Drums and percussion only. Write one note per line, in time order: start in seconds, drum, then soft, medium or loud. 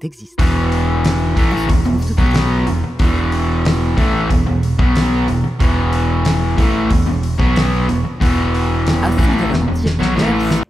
0.39 kick medium
0.39 open hi-hat medium
0.72 open hi-hat soft
1.04 snare loud
1.04 open hi-hat medium
1.37 kick loud
1.37 open hi-hat medium
1.69 kick medium
1.69 open hi-hat medium
2.02 open hi-hat medium
2.18 kick loud
2.34 snare loud
2.34 open hi-hat medium
2.67 open hi-hat soft
2.99 kick loud
2.99 open hi-hat medium
3.32 open hi-hat medium
3.65 snare loud
3.65 open hi-hat medium
3.98 kick loud
3.98 open hi-hat medium
4.30 kick medium
4.30 open hi-hat medium
4.63 open hi-hat medium
4.79 kick loud
4.95 snare loud
4.95 open hi-hat medium
5.28 open hi-hat soft
5.60 kick loud
5.60 open hi-hat medium
5.93 open hi-hat medium
6.25 snare loud
6.25 open hi-hat medium
6.58 kick loud
6.58 open hi-hat medium
6.90 kick medium
6.90 open hi-hat medium
7.23 open hi-hat medium
7.40 kick loud
7.56 snare medium
7.56 open hi-hat medium
7.89 open hi-hat medium
8.21 kick medium
8.21 open hi-hat medium
8.55 open hi-hat medium
8.87 snare loud
8.87 open hi-hat medium
9.19 kick loud
9.19 open hi-hat medium
9.53 snare medium
9.86 snare medium
10.02 snare medium
10.18 snare medium
10.51 snare medium